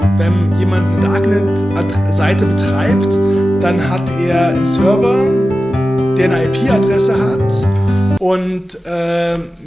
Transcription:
0.02 1.92 G2 medium
0.27 0.75 B3 medium
0.51 1.46 D4 medium
0.75 1.22 B3 medium
0.97 2.88 G3 medium
1.23 1.91 B3 medium
1.47 2.41 D4 medium
1.71 1.91 B4 medium
1.94 3.83 G2 medium
2.18 2.64 B3 medium
2.42 3.35 D4 medium
2.66 3.12 B3 medium
2.88 4.78 G3 medium
3.13 3.81 B3 medium
3.36 3.83 D4 medium
3.60 3.81 B4 medium
3.83 5.72 C3 medium
4.07 4.54 C4 medium
4.31 5.25 E4 medium
4.55 5.01 C4 medium
4.78 6.67 G3 medium
5.02 5.70 C4 medium
5.26 5.70 E4 medium
5.50 5.71 A4 medium
5.73 7.62 C3 medium
5.98 6.43 C4 medium
6.21 7.60 E4 medium
6.44 6.91 C4 medium
6.68 8.18 G3 medium
6.92 7.60 C4 medium
7.15 7.39 B2 medium
7.39 7.62 A2 medium
7.63 8.18 G2 medium
7.88 8.18 B3 medium
8.11 8.18 D4 medium

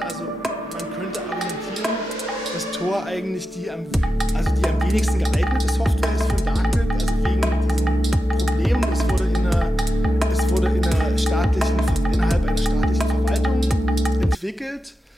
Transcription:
0.00 0.26 C2 medium
0.00 14.35 A3 medium
0.00 14.35 D4 medium
0.00 14.35 A4 medium
0.00 2.54 D5 medium
0.00 riser medium
0.00 low woodblock medium
0.10 closed hi-hat medium
0.27 1.14 C2 medium
0.45 snare loud
0.45 closed hi-hat medium
0.71 closed hi-hat soft
0.80 closed hi-hat medium
1.15 1.66 D1 loud
1.15 closed hi-hat medium
1.32 low woodblock medium
1.41 tambourine medium
1.41 low woodblock medium
1.49 closed hi-hat medium
1.67 2.54 C2 medium
1.76 tambourine medium
1.84 snare loud
1.84 closed hi-hat medium
2.11 closed hi-hat soft
2.19 closed hi-hat medium
2.29 low woodblock medium
2.46 tambourine medium
3.94 4.45 D1 loud
3.94 kick loud
3.94 closed hi-hat medium
4.03 low woodblock medium
4.20 tambourine medium
4.20 low woodblock medium
4.29 closed hi-hat medium
4.46 5.85 C2 medium
4.46 low woodblock medium
4.64 snare loud
4.64 closed hi-hat medium
4.64 low woodblock medium
4.81 low woodblock medium
4.90 closed hi-hat soft
4.98 closed hi-hat medium
5.08 low woodblock medium
5.25 tambourine medium
5.25 low woodblock medium
5.33 kick loud
5.33 closed hi-hat medium
5.43 low woodblock medium
5.47 low woodblock medium
5.51 low woodblock medium
5.55 low woodblock soft
5.60 tambourine medium
5.68 closed hi-hat medium
5.68 low woodblock medium
5.86 6.31 C2 medium
5.86 kick loud
5.86 low woodblock medium
6.03 snare loud
6.03 closed hi-hat medium
6.03 low woodblock medium
6.21 snare medium
6.30 6.54 F1 medium
6.30 kick medium
6.30 closed hi-hat soft
6.30 low woodblock medium
6.38 closed hi-hat medium
6.47 low woodblock medium
6.55 6.71 A1 loud
6.55 tambourine soft
6.64 low woodblock medium
6.73 7.24 D1 loud
6.73 kick loud
6.73 closed hi-hat medium
6.90 low woodblock medium
7.00 tambourine medium
7.08 closed hi-hat medium
7.08 low woodblock medium
7.25 8.64 C2 medium
7.25 low woodblock medium
7.43 snare loud
7.43 closed hi-hat medium
7.52 low woodblock soft
7.70 closed hi-hat soft
7.70 low woodblock soft
7.78 closed hi-hat medium
7.87 low woodblock medium
8.04 tambourine medium
8.13 kick loud
8.13 closed hi-hat medium
8.13 low woodblock soft
8.30 low woodblock medium
8.40 tambourine medium
8.48 closed hi-hat medium
8.48 low woodblock medium
8.65 9.01 C2 medium
8.65 kick loud
8.74 low woodblock medium
8.83 snare loud
8.83 closed hi-hat medium
8.92 low woodblock soft
9.00 9.16 A1 loud
9.00 snare medium
9.09 kick medium
9.09 closed hi-hat soft
9.09 low woodblock medium
9.17 9.51 A1 medium
9.17 closed hi-hat medium
9.35 tambourine soft
9.35 low woodblock soft
9.52 10.03 D1 loud
9.52 kick loud
9.52 closed hi-hat medium
9.61 low woodblock medium
9.79 tambourine medium
9.79 low woodblock medium
9.87 closed hi-hat medium
10.04 11.43 C2 medium
10.04 low woodblock soft
10.22 snare loud
10.22 closed hi-hat medium
10.22 low woodblock soft
10.39 low woodblock medium
10.49 closed hi-hat soft
10.57 closed hi-hat medium
10.66 low woodblock medium
10.83 tambourine medium
10.83 low woodblock soft
10.91 kick loud
10.91 closed hi-hat medium
11.00 low woodblock medium
11.18 tambourine medium
11.26 closed hi-hat medium
11.26 low woodblock medium
11.44 11.89 C2 medium
11.44 kick loud
11.44 low woodblock medium
11.61 snare loud
11.61 closed hi-hat medium
11.61 low woodblock medium
11.79 snare medium
11.88 12.13 F1 medium
11.88 kick medium
11.88 closed hi-hat soft
11.88 low woodblock medium
11.96 closed hi-hat medium
12.05 low woodblock medium
12.13 12.30 A1 loud
12.13 tambourine soft
12.22 low woodblock medium
12.31 12.82 D1 loud
12.31 kick loud
12.31 closed hi-hat medium
12.48 low woodblock medium
12.57 tambourine medium
12.66 closed hi-hat medium
12.66 low woodblock medium
12.83 14.22 C2 medium
12.83 low woodblock medium
13.01 snare loud
13.01 closed hi-hat medium
13.10 low woodblock soft
13.28 closed hi-hat soft
13.28 low woodblock medium
13.36 closed hi-hat medium
13.45 low woodblock medium
13.63 tambourine medium
13.71 kick loud
13.71 closed hi-hat medium
13.71 low woodblock medium
13.88 low woodblock medium
13.97 closed hi-hat soft
13.97 tambourine medium
14.05 closed hi-hat medium
14.05 low woodblock medium
14.23 14.35 C2 medium
14.23 kick loud

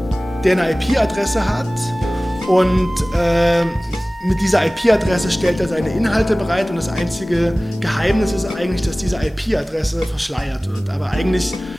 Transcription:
0.00 0.11 F3 medium
0.00 0.11 A#3 medium
0.00 0.12 C4 medium
0.00 0.12 D4 medium
0.00 0.13 A4 medium
0.11 0.45 A#1 loud
0.11 1.46 F3 medium
0.11 1.46 A#3 medium
0.11 1.47 C4 medium
0.11 1.47 D4 medium
0.11 1.47 A4 medium
0.11 kick loud
0.11 closed hi-hat medium
0.15 0.93 G5 medium
0.50 closed hi-hat medium
0.74 1.07 C2 medium
0.87 cross-stick loud
0.87 closed hi-hat medium
0.91 1.65 A5 medium
1.26 1.46 A#1 loud
1.26 closed hi-hat medium
1.49 1.95 A#2 medium
1.49 kick medium
1.49 closed hi-hat soft
1.64 2.44 A5 loud
1.64 muted nylon-string guitar stroke soft
1.64 closed hi-hat medium
2.01 2.35 A#1 medium
2.01 3.15 F3 medium
2.01 2.26 F3 medium
2.01 3.15 A#3 medium
2.01 3.16 C4 medium
2.01 2.26 C4 medium
2.01 3.16 D4 medium
2.01 2.27 D4 medium
2.01 3.16 A4 medium
2.01 2.27 A4 medium
2.01 kick medium
2.01 closed hi-hat medium
2.39 3.19 C6 loud
2.39 cross-stick medium
2.39 closed hi-hat medium
2.63 2.76 A#1 medium
2.76 3.10 F1 medium
2.76 kick medium
2.76 closed hi-hat medium
3.00 kick medium
3.15 3.49 G1 loud
3.15 3.92 A#5 loud
3.15 kick loud
3.15 closed hi-hat medium
3.53 closed hi-hat medium
3.75 4.09 A1 medium
3.75 kick medium
3.91 5.78 A#5 medium
3.91 cross-stick loud
3.91 closed hi-hat medium
4.30 4.50 G1 medium
4.30 kick medium
4.30 closed hi-hat medium
4.52 4.66 G2 medium
4.52 closed hi-hat soft
4.67 muted nylon-string guitar stroke soft
4.67 closed hi-hat medium
4.91 5.04 A1 medium
5.05 5.26 G1 medium
5.05 5.73 F3 medium
5.05 5.74 A3 medium
5.05 5.73 A#3 medium
5.05 5.30 A#3 medium
5.05 5.73 C4 medium
5.05 5.30 C4 medium
5.05 5.74 D4 medium
5.05 5.30 F4 medium
5.05 5.30 A4 medium
5.05 kick medium
5.05 closed hi-hat medium
5.30 5.42 A1 medium
5.43 5.64 G1 medium
5.43 cross-stick medium
5.43 closed hi-hat medium
5.80 6.15 G1 medium
5.80 6.14 F3 medium
5.80 6.15 A#3 medium
5.80 6.15 C4 medium
5.80 6.15 D4 medium
5.80 6.15 E4 medium
5.80 closed hi-hat medium
6.19 6.52 A1 loud
6.19 7.54 G3 medium
6.19 7.54 A3 medium
6.19 6.27 A#3 medium
6.19 7.55 E4 medium
6.19 7.55 A4 loud
6.19 kick loud
6.19 closed hi-hat medium
6.26 7.58 C4 medium
6.58 closed hi-hat medium
6.81 7.14 A#1 medium
6.95 cross-stick loud
6.95 closed hi-hat medium
7.33 7.54 A1 medium
7.33 closed hi-hat medium
7.56 8.03 A2 medium
7.56 kick medium
7.56 closed hi-hat soft
7.71 muted nylon-string guitar stroke soft
7.71 closed hi-hat medium
8.08 8.43 A1 medium
8.08 9.22 G3 medium
8.08 8.34 G3 medium
8.08 9.23 A3 medium
8.08 9.23 C4 medium
8.08 8.34 C4 medium
8.08 9.23 E4 medium
8.08 8.35 E4 medium
8.08 9.23 G4 medium
8.08 8.35 A4 medium
8.08 kick medium
8.08 closed hi-hat medium
8.48 cross-stick medium
8.48 closed hi-hat medium
8.71 8.84 A1 medium
8.84 9.18 F1 medium
8.84 kick medium
8.84 closed hi-hat medium
9.07 kick medium
9.23 9.56 G1 medium
9.23 kick loud
9.23 closed hi-hat medium
9.62 closed hi-hat medium
9.83 10.17 A1 medium
9.83 kick medium
9.99 cross-stick loud
9.99 closed hi-hat medium
10.38 10.58 G1 medium
10.38 kick medium
10.38 closed hi-hat medium
10.60 11.07 G2 medium
10.60 closed hi-hat soft
10.75 muted nylon-string guitar stroke soft
10.75 closed hi-hat medium
11.13 11.46 A1 medium
11.13 11.76 F3 medium
11.13 11.21 A3 medium
11.13 11.38 A#3 medium
11.13 11.76 C4 medium
11.13 11.38 C4 medium
11.13 11.76 D4 medium
11.13 11.38 F4 medium
11.13 11.76 A4 medium
11.13 11.39 A4 medium
11.13 kick medium
11.13 closed hi-hat medium
11.19 11.76 A#3 medium
11.51 cross-stick medium
11.51 closed hi-hat medium

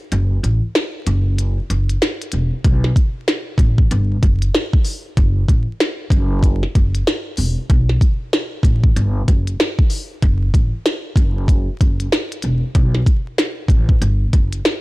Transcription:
0.12 0.37 F#1 loud
0.12 closed hi-hat medium
0.43 0.59 A1 medium
0.43 closed hi-hat medium
0.75 snare loud
0.75 closed hi-hat medium
1.07 1.57 F#1 loud
1.07 closed hi-hat medium
1.38 closed hi-hat medium
1.70 1.95 F#1 medium
1.70 closed hi-hat medium
1.90 closed hi-hat medium
2.02 snare loud
2.02 closed hi-hat loud
2.22 closed hi-hat medium
2.32 2.49 E1 medium
2.32 closed hi-hat medium
2.64 2.90 B1 loud
2.64 kick loud
2.64 closed hi-hat medium
2.84 snare soft
2.96 kick loud
2.96 closed hi-hat medium
3.28 snare loud
3.28 closed hi-hat medium
3.58 3.83 A1 loud
3.58 kick medium
3.58 closed hi-hat medium
3.78 kick medium
3.91 4.16 G1 loud
3.91 closed hi-hat medium
4.23 4.48 F#1 medium
4.23 kick medium
4.23 closed hi-hat medium
4.42 closed hi-hat medium
4.55 snare loud
4.55 closed hi-hat loud
4.73 kick loud
4.84 open hi-hat medium
5.17 5.42 F#1 loud
5.17 kick loud
5.17 closed hi-hat medium
5.48 5.64 A1 medium
5.48 kick medium
5.48 closed hi-hat medium
5.80 snare loud
5.80 closed hi-hat medium
6.10 6.61 F#1 loud
6.10 kick medium
6.10 closed hi-hat medium
6.43 kick loud
6.43 closed hi-hat medium
6.63 snare soft
6.75 7.00 F#1 medium
6.75 kick medium
6.75 closed hi-hat medium
6.95 closed hi-hat medium
7.07 snare loud
7.07 closed hi-hat loud
7.37 7.54 E1 medium
7.37 open hi-hat medium
7.70 7.95 B1 loud
7.70 kick loud
7.70 closed hi-hat medium
7.89 snare soft
8.01 kick loud
8.01 closed hi-hat medium
8.33 snare loud
8.33 closed hi-hat medium
8.63 8.89 A1 loud
8.63 kick medium
8.63 closed hi-hat medium
8.84 kick loud
8.96 9.21 G1 loud
8.96 closed hi-hat medium
9.28 9.53 F#1 medium
9.28 kick medium
9.28 closed hi-hat medium
9.47 closed hi-hat medium
9.60 snare loud
9.60 closed hi-hat loud
9.79 kick loud
9.90 open hi-hat medium
10.22 10.48 F#1 loud
10.22 kick loud
10.22 closed hi-hat medium
10.54 10.70 A1 medium
10.54 kick medium
10.54 closed hi-hat medium
10.86 snare loud
10.86 closed hi-hat medium
11.16 11.66 F#1 loud
11.16 kick medium
11.16 closed hi-hat medium
11.48 kick loud
11.48 closed hi-hat medium
11.81 12.06 F#1 medium
11.81 kick medium
11.81 closed hi-hat medium
12.00 closed hi-hat medium
12.12 snare loud
12.12 closed hi-hat loud
12.32 closed hi-hat medium
12.42 12.59 E1 medium
12.42 closed hi-hat medium
12.75 13.00 B1 loud
12.75 kick loud
12.75 closed hi-hat medium
12.95 snare soft
13.06 kick loud
13.06 closed hi-hat medium
13.38 snare loud
13.38 closed hi-hat medium
13.68 13.94 A1 loud
13.68 kick medium
13.68 closed hi-hat medium
13.89 kick medium
14.01 14.26 G1 loud
14.01 closed hi-hat medium
14.33 14.58 F#1 medium
14.33 kick medium
14.33 closed hi-hat medium
14.53 closed hi-hat medium
14.65 snare loud
14.65 closed hi-hat loud

